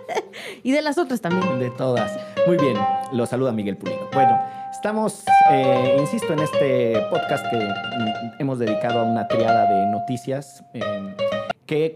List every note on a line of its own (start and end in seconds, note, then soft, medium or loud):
0.00 0.61 C5 medium
1.30 1.41 A#4 medium
1.41 1.96 C5 medium
1.97 2.36 D#5 loud
2.37 2.58 C#5 medium
2.59 2.75 C5 medium
2.75 3.59 C4 medium
3.86 4.12 C5 medium
4.12 4.91 C4 medium
5.27 5.45 G5 medium
5.45 5.63 D#5 medium
5.63 5.71 C#5 medium
5.72 5.85 C5 medium
5.72 5.75 C#5 soft
5.85 5.98 C#5 medium
5.98 6.23 C5 medium
6.22 6.37 A#4 medium
6.38 6.52 C5 medium
6.53 6.94 C#5 medium
6.94 7.14 D#5 medium
7.15 7.21 F5 medium
7.22 7.28 F5 soft
7.29 7.34 F5 medium
7.36 7.43 F5 soft
7.44 7.51 F5 soft
7.54 7.59 F5 soft
7.60 7.66 F5 medium
7.69 7.74 F5 soft
7.75 7.82 F5 soft
7.84 7.89 F5 soft
7.91 7.97 F5 soft
8.00 8.05 F5 soft
8.06 8.12 F5 medium
8.15 8.20 F5 soft
8.67 8.89 D#5 medium
8.89 9.24 F5 medium
9.30 9.35 C#5 medium
9.30 9.32 D#5 medium
9.40 9.45 D#5 medium
9.48 10.35 F5 medium
10.81 11.18 D#5 medium
11.19 11.32 C#5 medium
11.32 11.49 D#5 medium